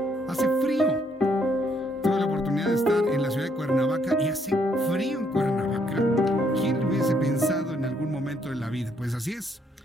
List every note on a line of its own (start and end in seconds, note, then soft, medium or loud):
0.00 0.35 C4 medium
0.00 0.35 C5 medium
0.38 0.78 C4 medium
0.38 0.77 C5 medium
0.79 0.96 D#4 medium
0.79 0.95 D#5 medium
1.21 1.37 G3 medium
1.21 1.37 G4 loud
1.41 2.00 C4 medium
1.41 2.00 C5 medium
2.04 2.63 G3 medium
2.04 2.62 G4 medium
2.66 2.82 A#3 medium
2.66 2.82 A#4 medium
2.86 3.03 G#3 medium
2.86 3.02 G#4 loud
3.07 3.66 C4 medium
3.07 3.65 C5 medium
3.69 4.08 C4 medium
3.69 4.08 C5 medium
4.11 4.27 D#4 medium
4.11 4.26 D#5 medium
4.52 7.80 C3 medium
4.52 7.80 G3 medium
4.52 4.68 G3 medium
4.52 7.80 D#4 medium
4.52 4.68 G4 loud
4.73 5.32 C4 medium
4.73 5.31 C5 medium
5.35 5.93 G3 medium
5.35 5.93 G4 medium
5.97 6.14 A#3 medium
5.97 6.13 A#4 medium
6.17 6.34 G3 medium
6.17 6.33 G4 medium
6.38 6.97 C4 medium
6.38 6.97 C5 medium
7.00 7.40 C4 medium
7.00 7.39 C5 medium
7.42 7.58 D#4 medium
7.42 7.57 D#5 medium